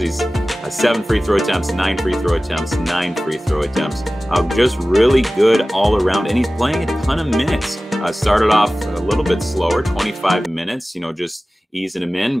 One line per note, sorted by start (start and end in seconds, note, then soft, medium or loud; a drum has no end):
0.00 0.31 D2 loud
0.00 1.08 D3 medium
0.00 0.49 F3 medium
0.00 1.38 A3 medium
0.00 1.39 D4 medium
0.05 shaker medium
0.05 maracas soft
0.19 0.26 F4 medium
0.19 0.26 A4 loud
0.19 closed hi-hat medium
0.19 shaker medium
0.34 0.48 C2 medium
0.34 0.46 A3 medium
0.34 0.47 D4 medium
0.34 0.47 F4 medium
0.34 0.47 A4 medium
0.34 kick loud
0.34 maracas medium
0.34 shaker medium
0.49 1.38 F3 medium
0.49 cross-stick loud
0.49 clap loud
0.49 maracas medium
0.49 shaker medium
0.64 maracas soft
0.64 shaker medium
0.79 0.91 A3 medium
0.79 0.91 D4 medium
0.79 0.91 F4 medium
0.79 0.92 A4 loud
0.79 closed hi-hat medium
0.79 maracas soft
0.79 shaker medium
0.94 cross-stick loud
0.94 maracas medium
0.94 shaker medium
1.09 1.36 D2 loud
1.09 3.46 D3 medium
1.09 kick loud
1.09 shaker medium
1.09 maracas medium
1.24 maracas medium
1.24 shaker medium
1.38 1.67 F3 medium
1.38 1.50 A3 medium
1.38 1.97 A3 medium
1.38 1.51 D4 medium
1.38 2.27 D4 medium
1.38 1.51 F4 medium
1.38 1.51 A4 loud
1.38 closed hi-hat medium
1.38 shaker medium
1.53 1.94 D2 medium
1.53 maracas medium
1.53 shaker medium
1.69 2.86 F3 medium
1.69 cross-stick medium
1.69 maracas medium
1.69 shaker medium
1.83 maracas medium
1.83 shaker medium
1.97 2.30 C2 medium
1.97 3.53 A3 medium
1.97 2.04 F4 medium
1.97 2.05 A4 medium
1.97 cross-stick loud
1.97 closed hi-hat medium
1.97 shaker medium
1.97 maracas soft
2.12 2.24 A3 medium
2.12 2.25 D4 medium
2.12 2.25 F4 medium
2.12 2.25 A4 medium
2.12 cross-stick medium
2.12 maracas medium
2.12 shaker medium
2.28 2.69 D2 loud
2.28 3.53 D4 medium
2.28 kick medium
2.28 maracas medium
2.28 shaker medium
2.43 maracas soft
2.43 shaker medium
2.57 2.63 F4 medium
2.57 2.64 A4 loud
2.57 closed hi-hat medium
2.57 shaker medium
2.71 2.86 C2 medium
2.71 2.84 A3 medium
2.71 2.84 D4 medium
2.71 2.84 F4 medium
2.71 2.85 A4 medium
2.71 kick loud
2.71 cross-stick loud
2.71 maracas medium
2.71 shaker medium
2.87 3.53 F3 medium
2.87 clap loud
2.87 high timbale medium
2.87 maracas medium
2.87 shaker medium
3.02 high timbale medium
3.02 maracas soft
3.02 shaker medium
3.16 3.29 A3 medium
3.16 3.29 D4 medium
3.16 3.29 F4 medium
3.16 3.29 A4 loud
3.16 cross-stick loud
3.16 closed hi-hat medium
3.16 maracas soft
3.16 shaker medium
3.32 maracas medium
3.32 shaker medium
3.47 3.74 C2 loud
3.47 5.84 C3 medium
3.47 kick loud
3.47 shaker medium
3.47 maracas medium
3.62 shaker medium
3.62 maracas medium
3.75 3.88 G3 medium
3.75 4.06 G3 medium
3.75 3.88 C4 medium
3.75 4.35 C4 medium
3.75 3.88 D#4 medium
3.75 4.65 D#4 medium
3.75 3.89 G4 loud
3.75 cross-stick loud
3.75 closed hi-hat medium
3.75 shaker medium
3.91 4.32 A#1 medium
3.91 maracas medium
3.91 shaker medium
4.06 5.25 G3 medium
4.06 cross-stick medium
4.06 maracas medium
4.06 shaker medium
4.21 maracas medium
4.21 shaker medium
4.35 4.63 C2 medium
4.35 5.90 C4 medium
4.35 4.41 D#4 medium
4.35 4.42 G4 medium
4.35 kick medium
4.35 closed hi-hat medium
4.35 shaker medium
4.35 maracas medium
4.50 4.62 G3 medium
4.50 4.62 C4 medium
4.50 4.63 D#4 medium
4.50 4.63 G4 medium
4.50 cross-stick medium
4.50 maracas medium
4.50 shaker medium
4.65 5.06 C2 loud
4.65 6.15 D#4 medium
4.65 maracas medium
4.65 shaker medium
4.81 shaker medium
4.81 maracas soft
4.94 5.01 D#4 medium
4.94 5.01 A4 loud
4.94 closed hi-hat medium
4.94 shaker medium
5.09 5.24 A#1 medium
5.09 5.21 G3 medium
5.09 5.22 C4 medium
5.09 5.22 D#4 medium
5.09 5.22 G4 medium
5.09 kick loud
5.09 maracas medium
5.09 shaker medium
5.25 6.14 G3 medium
5.25 cross-stick loud
5.25 clap loud
5.25 maracas medium
5.25 shaker medium
5.40 maracas soft
5.40 shaker medium
5.54 5.66 G3 medium
5.54 5.66 C4 medium
5.54 5.67 D#4 medium
5.54 5.67 G4 loud
5.54 closed hi-hat medium
5.54 maracas soft
5.54 shaker medium
5.69 cross-stick loud
5.69 maracas medium
5.69 shaker medium
5.84 6.11 D#2 loud
5.84 8.22 D#3 medium
5.84 kick loud
5.84 shaker medium
5.84 maracas medium
5.99 high timbale medium
5.99 shaker medium
5.99 maracas medium
6.13 6.26 G3 medium
6.13 6.43 G3 medium
6.13 6.26 A#3 medium
6.13 6.72 A#3 medium
6.13 6.26 D#4 medium
6.13 7.02 D#4 medium
6.13 6.26 G4 loud
6.13 closed hi-hat medium
6.13 shaker medium
6.29 6.70 D#2 loud
6.29 maracas medium
6.29 shaker medium
6.44 7.61 G3 medium
6.44 cross-stick medium
6.44 shaker medium
6.44 maracas medium
6.58 maracas medium
6.58 shaker medium
6.73 7.00 D2 medium
6.73 8.28 A#3 medium
6.73 6.79 D#4 medium
6.73 6.80 G4 medium
6.73 cross-stick loud
6.73 closed hi-hat medium
6.73 shaker medium
6.88 7.00 G3 medium
6.88 7.00 A#3 medium
6.88 7.00 D#4 medium
6.88 7.01 G4 medium
6.88 cross-stick medium
6.88 shaker medium
6.88 maracas medium
7.03 7.44 D#2 loud
7.03 8.28 D#4 medium
7.03 kick medium
7.03 maracas medium
7.03 shaker medium
7.18 shaker medium
7.18 maracas soft
7.32 7.39 D#4 medium
7.32 7.39 G4 loud
7.32 closed hi-hat medium
7.32 shaker medium
7.47 7.61 D2 medium
7.47 7.59 G3 medium
7.47 7.60 A#3 medium
7.47 7.60 D#4 medium
7.47 7.60 G4 medium
7.47 kick loud
7.47 cross-stick loud
7.47 maracas medium
7.47 shaker medium
7.62 8.28 G3 medium
7.62 clap loud
7.62 maracas medium
7.62 shaker medium
7.77 high timbale medium
7.77 maracas medium
7.77 shaker medium
7.92 8.04 G3 medium
7.92 8.04 A#3 medium
7.92 8.04 D#4 medium
7.92 8.05 A4 loud
7.92 cross-stick medium
7.92 closed hi-hat medium
7.92 maracas soft
7.92 shaker medium
8.07 maracas medium
8.07 shaker medium
8.22 8.49 D2 loud
8.22 10.46 D3 medium
8.22 kick loud
8.22 shaker medium
8.22 maracas medium
8.37 shaker medium
8.37 maracas medium
8.51 8.63 F3 medium
8.51 8.80 F3 medium
8.51 8.64 A3 medium
8.51 9.10 A3 medium
8.51 8.64 D4 medium
8.51 9.40 D4 medium
8.51 8.64 F4 loud
8.51 cross-stick loud
8.51 closed hi-hat medium
8.51 shaker medium
8.66 9.07 C2 medium
8.66 maracas medium
8.66 shaker medium
8.81 9.99 F3 medium
8.81 cross-stick medium
8.81 shaker medium
8.81 maracas medium
8.96 shaker medium
8.96 maracas medium
9.11 9.38 D2 medium
9.11 10.46 A3 medium
9.11 9.17 D4 medium
9.11 9.18 F4 medium
9.11 kick loud
9.11 closed hi-hat medium
9.11 shaker medium
9.11 maracas medium
9.25 9.38 F3 medium
9.25 9.38 A3 medium
9.25 9.38 D4 medium
9.25 9.38 F4 medium
9.25 cross-stick medium
9.25 shaker medium
9.25 maracas medium
9.41 9.81 D2 loud
9.41 10.46 D4 medium
9.41 shaker medium
9.41 maracas medium
9.56 shaker soft
9.56 maracas soft
9.70 9.76 D4 medium
9.70 9.77 F4 medium
9.70 closed hi-hat medium
9.70 shaker medium
9.85 9.99 C2 medium
9.85 9.97 F3 medium
9.85 9.97 A3 medium
9.85 9.98 D4 medium
9.85 9.98 F4 medium
9.85 kick loud
9.85 maracas medium
9.85 shaker medium
10.00 10.46 F3 medium
10.00 cross-stick loud
10.00 clap medium
10.00 maracas medium
10.00 shaker medium
10.15 maracas soft
10.15 shaker medium
10.29 10.42 F3 medium
10.29 10.42 A3 medium
10.29 10.42 D4 medium
10.29 10.42 F4 loud
10.29 closed hi-hat medium
10.29 maracas soft
10.29 shaker medium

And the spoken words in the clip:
He's uh, seven free throw attempts, nine free throw attempts, nine free throw attempts. Uh, just really good all around. And he's playing a ton of minutes. Uh, started off a little bit slower, 25 minutes, you know, just easing him in,